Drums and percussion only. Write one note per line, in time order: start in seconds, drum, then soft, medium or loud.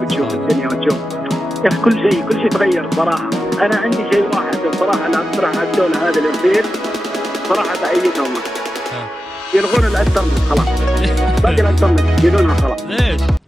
0.10 snare medium
0.10 closed hi-hat medium
0.30 closed hi-hat medium
0.50 snare medium
0.50 closed hi-hat medium
0.70 closed hi-hat medium
0.90 snare medium
0.90 closed hi-hat medium
1.10 closed hi-hat medium
1.31 snare medium
1.31 closed hi-hat medium
1.51 closed hi-hat soft
1.56 closed hi-hat medium
1.71 snare medium
1.71 closed hi-hat medium
1.91 closed hi-hat medium
2.11 snare medium
2.11 closed hi-hat medium
2.31 closed hi-hat medium
2.51 snare medium
2.51 closed hi-hat medium
2.72 closed hi-hat medium
2.92 snare medium
2.92 closed hi-hat medium
3.12 closed hi-hat soft
3.17 closed hi-hat medium
3.32 snare medium
3.32 closed hi-hat medium
3.52 snare medium
3.52 closed hi-hat medium
3.72 snare medium
3.72 closed hi-hat medium
3.92 snare medium
3.92 closed hi-hat medium
4.12 snare medium
4.12 closed hi-hat medium
4.33 snare medium
4.33 closed hi-hat medium
4.53 snare medium
4.53 closed hi-hat medium
4.73 snare medium
4.73 closed hi-hat soft
4.78 closed hi-hat medium
4.93 snare medium
4.93 closed hi-hat medium
5.13 snare medium
5.13 closed hi-hat medium
5.33 snare medium
5.33 closed hi-hat medium
5.53 snare medium
5.53 closed hi-hat medium
5.74 snare medium
5.74 closed hi-hat medium
5.94 snare medium
5.94 closed hi-hat medium
6.14 snare medium
6.14 closed hi-hat medium
6.34 snare medium
6.34 closed hi-hat soft
6.39 closed hi-hat medium
6.54 snare loud
6.54 closed hi-hat medium
6.64 snare medium
6.74 snare medium
6.74 closed hi-hat medium
6.84 snare medium
6.94 snare medium
6.94 closed hi-hat medium
7.05 snare medium
7.15 snare medium
7.15 closed hi-hat medium
7.25 snare medium
7.35 snare loud
7.35 closed hi-hat medium
7.45 snare medium
7.55 snare medium
7.55 closed hi-hat medium
7.65 snare medium
7.75 snare loud
7.75 closed hi-hat medium
7.85 snare medium
7.95 snare loud
7.95 closed hi-hat soft
8.00 closed hi-hat medium
8.05 snare medium
8.15 snare loud
8.15 closed hi-hat medium
8.25 snare medium
8.35 snare loud
8.35 closed hi-hat medium
8.45 snare loud
8.55 snare loud
8.55 closed hi-hat medium
8.66 snare loud
8.76 snare loud
8.76 closed hi-hat medium
8.86 snare loud
9.76 kick loud
9.76 closed hi-hat medium
9.76 crash loud
9.96 closed hi-hat medium
10.07 kick loud
10.17 closed hi-hat medium
10.37 kick medium
10.37 closed hi-hat medium
10.57 snare loud
10.57 closed hi-hat medium
10.77 closed hi-hat medium
10.97 closed hi-hat medium
11.17 closed hi-hat medium
11.37 kick loud
11.37 closed hi-hat medium
11.57 closed hi-hat medium
11.78 closed hi-hat medium
11.98 closed hi-hat medium
12.18 snare loud
12.18 closed hi-hat medium
12.38 closed hi-hat medium
12.58 kick loud
12.58 closed hi-hat medium
12.78 closed hi-hat medium
12.98 kick loud
12.98 closed hi-hat medium
13.19 closed hi-hat medium
13.29 kick loud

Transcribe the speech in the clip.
وتشوف صادق. الدنيا وتشوف يا أخي كل شيء كل شيء تغير صراحة. أنا عندي شيء واحد الصراحة اللي اقترح على الدولة هذه اللي يصير. صراحة بأيدهم. ها. يلغون الإنترنت خلاص؟ باقي الإنترنت يشيلونها خلاص. ليش؟